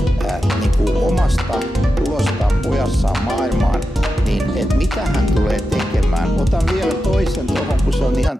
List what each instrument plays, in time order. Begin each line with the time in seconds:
Already playing: analog synth pad A3 B3 E4 G#4
0.07 wobble bass F#1, synth pluck B4, kick
0.21 high bongo
0.29 finger snap, closed hi-hat
0.42 wobble bass F#2, fm electric piano A3 B3 E4 G#4, closed hi-hat
0.51 fm electric piano A3 B3 E4 G#4, synth pluck C#5, clap
0.65 kick, closed hi-hat, high bongo
0.73 wobble bass F#1, closed hi-hat
0.87 synth pluck B4, closed hi-hat
0.95 fm electric piano A3 B3 E4 B4
1.09 closed hi-hat
1.17 synth pluck C#5, kick, closed hi-hat
1.31 wobble bass F#2, closed hi-hat
1.39 clap
1.53 fm electric piano A#3 C4 F4 G4, synth pluck A#4, closed hi-hat
1.62 analog synth pad A#3 C4 F4 A4, finger snap, closed hi-hat
1.75 wobble bass G1, fm electric piano A#3 C4 F4 C5, finger snap, closed hi-hat
1.84 wobble bass G1, synth pluck D5, kick
1.97 high bongo
2.06 closed hi-hat
2.19 wobble bass G2, fm electric piano A#3 C4 F4 A4, synth pluck D5, closed hi-hat
2.27 fm electric piano A#3 C4 F4 A4, clap
2.41 kick
2.50 wobble bass G1, synth pluck A#4, closed hi-hat
2.63 closed hi-hat
2.72 fm electric piano A#3 C4 F4 C5
2.86 closed hi-hat
2.94 kick, closed hi-hat
3.07 wobble bass G2, closed hi-hat
3.16 clap
3.29 fm electric piano A#3 C4 F4 G4, synth pluck D5, closed hi-hat
3.38 closed hi-hat, high bongo
3.51 wobble bass F1, fm electric piano A#3 C4 F4 C5, closed hi-hat
3.60 wobble bass C2, analog synth pad D4 D#4, synth pluck D5, kick
3.74 high bongo
3.82 finger snap, closed hi-hat
3.96 wobble bass G1, fm electric piano D4 D#4 F4 A#4, kick, closed hi-hat
4.04 fm electric piano D4 D#4 F4 A#4, synth pluck D#5, clap
4.18 kick, closed hi-hat, high bongo
4.26 wobble bass C2, closed hi-hat
4.40 synth pluck D5, closed hi-hat
4.48 fm electric piano D4 D#4 F4 D5
4.62 closed hi-hat
4.70 synth pluck D#5, kick, closed hi-hat
4.84 closed hi-hat
4.92 clap
5.06 wobble bass G1, synth pluck F5, closed hi-hat
5.14 wobble bass C2, fm electric piano G#3 A#3 D#4 G4, finger snap, closed hi-hat
5.28 wobble bass G1, finger snap, closed hi-hat
5.36 wobble bass F1, analog synth pad G#3 G4, synth pluck C5, kick
5.50 high bongo
5.59 closed hi-hat
5.72 wobble bass F2, fm electric piano G#3 A#3 D#4 G4, synth pluck C5, closed hi-hat
5.81 fm electric piano G#3 A#3 D#4 G4, clap
5.94 kick
6.03 wobble bass F1, synth pluck G#4, closed hi-hat
6.16 closed hi-hat
6.25 fm electric piano G#3 A#3 D#4 A#4
6.38 closed hi-hat
6.47 kick, closed hi-hat
6.60 wobble bass F2, closed hi-hat
6.69 clap
6.82 fm electric piano A3 B3 E4 F#4, synth pluck B4, closed hi-hat
6.91 analog synth pad A3 B3 E4 G#4, closed hi-hat, high bongo
7.04 wobble bass F#1, fm electric piano A3 B3 E4 B4, closed hi-hat
7.13 wobble bass F#1, synth pluck B4, kick
7.26 high bongo
7.35 finger snap, closed hi-hat
7.48 wobble bass F#2, fm electric piano A3 B3 E4 G#4, closed hi-hat
7.57 fm electric piano A3 B3 E4 G#4, synth pluck C#5, clap
7.71 kick, closed hi-hat, high bongo
7.79 wobble bass F#1, closed hi-hat
7.93 synth pluck B4, closed hi-hat
8.01 fm electric piano A3 B3 E4 B4
8.15 closed hi-hat
8.23 synth pluck C#5, kick, closed hi-hat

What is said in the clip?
ää, niin kuin omasta tulostaan pojassaan maailmaan– niin että mitä hän tulee tekemään. Otan vielä toisen tuohon, kun se on ihan